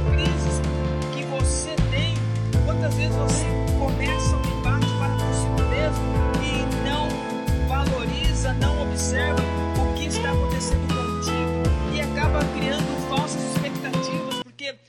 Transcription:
0.00 0.99 D2 loud
0.00 2.51 D3 medium
0.00 0.06 A3 medium
0.00 5.54 A3 medium
0.00 2.51 C4 medium
0.00 0.08 D4 medium
0.00 0.10 F4 medium
0.00 2.51 F4 medium
0.00 2.12 A4 medium
0.00 0.12 C5 medium
0.06 2.49 A3 medium
0.06 2.49 D4 medium
0.06 2.50 F4 medium
0.06 kick medium
0.12 2.52 C5 loud
0.25 snare loud
0.25 ride medium
0.47 snare medium
0.64 snare soft
0.64 ride medium
0.85 snare soft
1.02 ride medium
1.22 ride soft
1.40 kick loud
1.40 ride medium
1.78 2.50 A1 medium
1.78 snare loud
1.78 ride medium
1.99 snare soft
2.16 ride medium
2.36 ride soft
2.53 4.60 A1 medium
2.53 8.58 C3 medium
2.53 3.07 A3 medium
2.53 3.07 C4 medium
2.53 3.08 E4 medium
2.53 8.58 A4 medium
2.53 3.08 B4 medium
2.53 kick loud
2.53 ride medium
2.53 shaker medium
2.91 ride medium
2.91 shaker loud
3.10 5.14 A3 medium
3.10 5.15 C4 medium
3.10 shaker soft
3.14 5.16 E4 medium
3.14 5.17 A4 medium
3.29 snare loud
3.29 ride medium
3.29 shaker medium
3.33 3.85 E4 medium
3.49 shaker soft
3.68 kick medium
3.68 ride medium
3.68 shaker medium
3.85 4.03 D4 medium
3.85 snare medium
3.85 triangle medium
3.85 shaker soft
4.05 4.79 C5 loud
4.05 ride medium
4.05 shaker medium
4.25 kick loud
4.25 shaker soft
4.44 snare medium
4.44 ride medium
4.44 triangle medium
4.44 shaker medium
4.64 7.06 A1 medium
4.64 ride soft
4.64 shaker soft
4.81 5.58 B4 loud
4.81 snare loud
4.81 open hi-hat medium
4.81 shaker medium
5.02 shaker soft
5.19 5.52 A3 loud
5.19 5.52 C4 medium
5.19 5.53 E4 medium
5.19 5.53 D5 loud
5.19 ride medium
5.19 shaker medium
5.39 shaker soft
5.57 6.11 A3 medium
5.57 6.11 C4 medium
5.57 6.12 E4 medium
5.57 8.20 A4 medium
5.57 6.12 B4 medium
5.57 8.59 G#5 medium
5.57 kick loud
5.57 ride medium
5.57 shaker medium
5.79 snare soft
5.96 ride medium
5.96 shaker medium
6.14 8.56 A3 loud
6.14 8.57 C4 medium
6.14 kick medium
6.14 shaker soft
6.18 8.58 E4 medium
6.18 8.59 B4 loud
6.34 snare loud
6.34 ride medium
6.34 shaker soft
6.53 snare medium
6.53 shaker soft
6.71 snare soft
6.71 ride medium
6.71 shaker medium
6.92 snare soft
6.92 shaker soft
7.09 ride medium
7.09 shaker soft
7.29 ride soft
7.29 shaker soft
7.47 7.81 D2 medium
7.47 kick loud
7.47 ride medium
7.47 triangle medium
7.47 shaker medium
7.67 triangle medium
7.67 shaker soft
7.84 8.20 C2 medium
7.84 snare loud
7.84 ride medium
7.84 shaker soft
8.05 snare soft
8.05 shaker soft
8.24 8.57 A1 loud
8.24 ride medium
8.24 shaker medium
8.44 ride soft
8.44 shaker soft
8.60 10.68 E2 medium
8.60 11.62 E3 medium
8.60 9.14 G#3 medium
8.60 9.14 B3 medium
8.60 11.62 E4 medium
8.60 9.15 E4 medium
8.60 11.62 B4 medium
8.60 9.16 B4 medium
8.60 11.63 G#5 medium
8.60 kick loud
8.60 ride medium
8.60 shaker soft
8.98 ride medium
8.98 shaker medium
9.16 11.21 G#3 medium
9.16 11.23 B3 medium
9.16 shaker soft
9.21 11.24 E4 medium
9.21 11.25 B4 loud
9.37 10.10 E4 medium
9.37 snare loud
9.37 ride medium
9.37 shaker medium
9.57 shaker soft
9.75 kick loud
9.75 ride medium
9.75 shaker medium
9.95 triangle medium
9.95 shaker soft
10.13 10.72 B4 loud
10.13 ride medium
10.13 shaker medium
10.33 kick medium
10.33 shaker soft
10.50 snare medium
10.50 ride medium
10.50 triangle medium
10.50 shaker medium
10.70 11.65 E2 loud
10.70 10.90 A4 loud
10.70 ride soft
10.70 shaker soft
10.89 11.27 G#4 loud
10.89 snare loud
10.89 open hi-hat medium
10.89 shaker medium
11.08 shaker soft
11.26 11.59 E3 loud
11.26 11.60 B3 medium
11.26 11.60 E4 loud
11.26 13.89 A4 loud
11.26 11.61 E5 loud
11.26 ride medium
11.26 shaker medium
11.47 shaker soft
11.64 13.14 D2 medium
11.64 14.42 D3 medium
11.64 12.18 A3 medium
11.64 14.42 A3 medium
11.64 14.42 C4 medium
11.64 12.18 D4 medium
11.64 14.42 F4 loud
11.64 12.19 F4 medium
11.64 12.19 C5 medium
11.64 kick loud
11.64 ride medium
11.64 shaker soft
11.86 snare soft
12.02 ride medium
12.02 shaker medium
12.21 14.42 A3 loud
12.21 14.42 D4 medium
12.21 14.42 F4 medium
12.21 kick medium
12.21 shaker soft
12.27 14.42 C4 loud
12.40 snare loud
12.40 ride medium
12.40 shaker medium
12.61 snare medium
12.61 shaker soft
12.78 snare loud
12.78 open hi-hat medium
12.78 shaker medium
12.98 triangle medium
12.98 shaker soft
13.16 snare loud
13.16 ride medium
13.16 shaker medium
13.37 shaker soft
13.54 snare loud
13.54 ride medium
13.54 triangle medium
13.54 shaker medium
13.75 ride medium
13.75 triangle medium
13.75 shaker soft
13.93 14.31 C5 loud
13.93 snare loud
13.93 ride medium
13.93 shaker soft
14.14 snare soft
14.14 shaker soft
14.31 14.41 B4 loud
14.31 ride medium
14.31 shaker medium

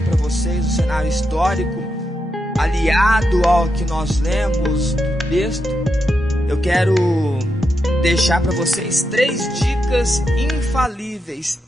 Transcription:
0.00 0.11 F2 loud
0.00 2.52 C#3 medium
0.00 2.52 F3 medium
0.00 2.51 G#3 medium
0.00 2.51 A#3 medium
0.00 0.31 A#4 medium
0.00 2.52 G5 medium
0.13 0.76 A#1 loud
0.13 kick loud
0.13 closed hi-hat medium
0.18 closed hi-hat medium
0.24 closed hi-hat medium
0.29 closed hi-hat medium
0.35 closed hi-hat medium
0.79 1.47 A#1 loud
0.79 1.41 C5 loud
0.79 kick loud
0.79 closed hi-hat medium
1.23 closed hi-hat medium
1.45 1.58 F2 medium
1.45 2.29 A#4 medium
1.45 closed hi-hat medium
1.45 open hi-hat medium
1.56 1.67 A#1 loud
1.56 closed hi-hat soft
2.34 2.54 G#4 medium
2.55 3.19 G#1 loud
2.55 6.05 C3 medium
2.55 6.05 D#3 medium
2.55 4.30 G#3 medium
2.55 6.05 D#4 medium
2.55 3.18 G#4 loud
2.55 kick loud
2.55 closed hi-hat medium
2.77 closed hi-hat medium
3.21 4.06 G#1 loud
3.21 3.84 A#4 medium
3.21 closed hi-hat medium
3.44 finger snap loud
3.44 closed hi-hat medium
3.88 closed hi-hat medium
4.10 5.82 G#1 loud
4.10 kick medium
4.10 closed hi-hat soft
4.17 closed hi-hat medium
4.25 closed hi-hat medium
4.32 6.07 A#3 medium
4.32 4.94 C5 medium
4.32 closed hi-hat medium
4.54 closed hi-hat medium
4.65 cross-stick loud
4.98 5.60 C#5 medium
4.98 closed hi-hat medium
5.20 finger snap loud
5.20 closed hi-hat medium
5.64 5.85 C5 medium
5.64 closed hi-hat medium
5.86 6.08 G#1 loud
5.86 6.07 C#5 medium
5.86 kick medium
5.86 closed hi-hat soft
5.94 closed hi-hat medium
6.01 closed hi-hat medium
6.08 6.72 C#2 loud
6.08 10.87 C#3 medium
6.08 9.58 F3 medium
6.08 10.87 G#3 medium
6.08 9.58 C4 medium
6.08 9.58 F4 medium
6.08 6.71 G#4 loud
6.08 kick loud
6.08 closed hi-hat medium
6.30 closed hi-hat medium
6.74 7.59 G#2 loud
6.74 7.37 A#4 medium
6.74 closed hi-hat medium
6.96 finger snap loud
6.96 closed hi-hat medium
7.41 closed hi-hat medium
7.63 8.53 C#2 loud
7.63 kick medium
7.63 closed hi-hat soft
7.70 closed hi-hat medium
7.77 closed hi-hat medium
7.84 8.47 C5 loud
7.84 closed hi-hat medium
8.07 closed hi-hat medium
8.18 cross-stick loud
8.51 8.73 C#3 loud
8.51 9.35 A#4 medium
8.51 closed hi-hat medium
8.51 open hi-hat medium
8.57 closed hi-hat medium
8.62 closed hi-hat medium
8.68 closed hi-hat soft
8.73 finger snap loud
8.73 closed hi-hat medium
9.17 closed hi-hat medium
9.29 cross-stick medium
9.39 9.60 G#4 medium
9.39 closed hi-hat medium
9.45 closed hi-hat medium
9.50 closed hi-hat medium
9.56 closed hi-hat soft
9.61 10.25 A#1 loud
9.61 10.87 F3 medium
9.61 10.87 A#3 medium
9.61 10.87 F4 medium
9.61 10.24 G#4 loud
9.61 kick loud
9.61 closed hi-hat medium
9.83 closed hi-hat medium
10.27 10.87 A#1 loud
10.27 10.87 A#4 medium
10.27 closed hi-hat medium
10.49 finger snap loud
10.49 closed hi-hat medium

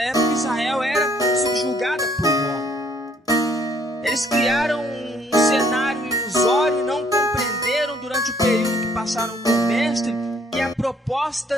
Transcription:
0.14 0.99 D#3 soft
0.14 3.25 A#3 soft
0.14 0.82 F#4 medium
0.95 1.20 G#4 medium
1.20 2.04 B2 soft
1.20 1.47 A#4 medium
1.46 1.91 B4 medium
1.99 2.25 C#5 medium
2.24 3.07 C#3 soft
2.24 3.13 D#5 medium
3.28 4.12 D#3 soft
3.28 5.31 A#3 soft
3.28 4.07 A#4 medium
4.07 4.33 B4 medium
4.31 5.14 A#2 soft
4.31 5.19 A#4 medium
5.33 6.15 D#3 soft
5.33 6.31 A#3 soft
5.33 5.60 G#4 medium
5.60 6.11 F#4 medium
6.11 6.36 A#4 medium
6.35 7.16 B2 medium
6.35 7.36 B3 soft
6.35 7.00 F#4 medium
7.12 7.37 G#4 medium
7.38 8.20 B3 soft
7.38 7.63 A#4 medium
7.62 8.06 B4 medium
8.14 8.40 C#5 medium
8.40 9.25 F3 soft
8.40 9.42 A3 soft
8.40 8.66 C5 medium
8.65 9.19 A#4 medium
9.18 9.46 A4 medium
9.45 10.32 A#2 soft
9.45 10.74 A#3 soft
9.45 10.74 A#4 medium
10.53 10.74 F2 soft

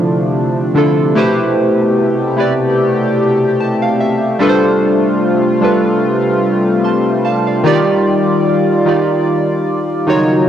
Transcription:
0.00 4.36 C3 medium
0.00 0.32 D3 medium
0.00 1.12 F3 medium
0.00 7.60 A3 medium
0.00 0.32 D4 medium
0.00 1.12 D4 medium
0.00 0.32 E4 medium
0.00 0.33 F4 medium
0.00 0.33 C5 medium
0.74 1.05 D3 medium
0.74 1.06 D4 medium
0.74 1.06 E4 medium
0.74 1.07 F4 medium
0.74 1.07 A4 medium
1.15 4.37 B2 medium
1.15 2.05 A3 loud
1.15 2.05 E4 medium
1.15 4.37 G4 medium
1.15 2.06 G4 loud
1.15 2.06 B4 medium
1.15 2.07 C5 loud
2.37 3.56 A3 medium
2.37 3.56 E4 medium
2.37 3.57 G4 medium
2.37 3.57 B4 medium
2.37 3.58 D5 medium
3.60 3.80 A5 medium
3.82 3.99 F5 medium
4.00 4.38 E5 medium
4.39 7.62 C3 medium
4.39 5.29 G3 loud
4.39 10.04 G3 medium
4.39 5.30 D4 loud
4.39 7.61 F4 medium
4.39 5.30 F4 medium
4.39 5.31 A4 loud
4.39 4.49 B4 medium
4.49 5.34 C5 loud
5.61 6.80 G3 medium
5.61 6.81 D4 medium
5.61 6.81 F4 medium
5.61 6.81 A4 medium
5.61 6.82 B4 medium
6.84 7.23 A5 soft
6.84 7.22 C6 medium
7.25 7.46 F5 medium
7.25 7.45 A5 medium
7.47 7.66 D5 medium
7.47 7.85 F5 medium
7.64 8.54 D#3 loud
7.64 10.05 D#3 medium
7.64 8.54 D#4 medium
7.64 10.05 F4 medium
7.64 8.54 F4 medium
7.64 8.55 G4 loud
7.64 10.05 D5 medium
7.64 8.55 D5 loud
8.85 10.05 D#3 medium
8.85 10.05 D#4 medium
8.85 10.05 F4 medium
8.85 10.06 G4 medium
8.85 10.06 D5 medium
10.07 10.49 C#3 medium
10.07 10.49 D#3 medium
10.07 10.49 F#3 medium
10.07 10.49 A#3 medium
10.07 10.49 D#4 medium
10.07 10.49 F4 medium
10.07 10.49 F#4 medium
10.07 10.49 C#5 medium

